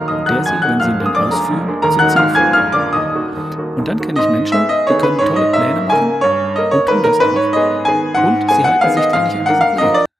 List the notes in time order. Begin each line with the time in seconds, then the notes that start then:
Already playing: F#3 A#3 D#4 F5 F6
0.08 D#1 D#2 D#5 D#6
0.26 F#3 A#3 D#4 F#5 F#6
0.46 D#1 D#2 G#5 G#6
0.62 F#3 A#3 D#4 F#5 F#6
0.80 F1 F2 F5 F6
0.99 G#3 A#3 D4
1.06 D#6
1.15 F1 F2 D5 D6
1.31 G#3 A#3 D4 A#4 A#5
1.51 F1 F2
1.68 G#3 A#3 D4
1.82 D#1 D#2 A#4 A#5
1.99 F#3 A#3 D#4 F#5 F#6
2.16 G#1 G#2 F5 F6
2.35 F3 B3 F4 G#5 G#6
2.53 A#0 A#1 F5 F6
2.72 D3 A#3 F4 D5 D6
2.93 D#1 D#2 D#5 D#6
3.15 D#3 A#3 F#4
3.36 D#1 D#2
3.58 D#3 A#3 F#4
3.79 D#1 D#2
3.99 D#3 A#3 F#4
4.16 G#2 D#5
4.52 B3 G#4 E5
4.69 D#5
4.87 D#3 B3 G#4 C#5
5.03 B4
5.19 G#2 C#5
5.36 D#5
5.53 A#3 A#4 E5
5.90 C#3 A#3 A#4 G#5
6.21 G2 C#5
6.56 A#3 A#4 D#5
6.71 C#5
6.88 D#3 A#3 A#4 B4
7.04 A#4
7.20 G#2 B4
7.36 C#5
7.53 B3 G#4 D#5
7.85 D#3 B3 G#4 G#5
8.15 G#2 F#5
8.49 B3 G#4 G#5
8.64 F#5
8.81 D#3 B3 G#4 F5
8.97 D#5
9.13 G#2 F5
9.46 D4 A#4 F#5
9.61 F5
9.78 F3 D4 A#4 D#5
9.94 D5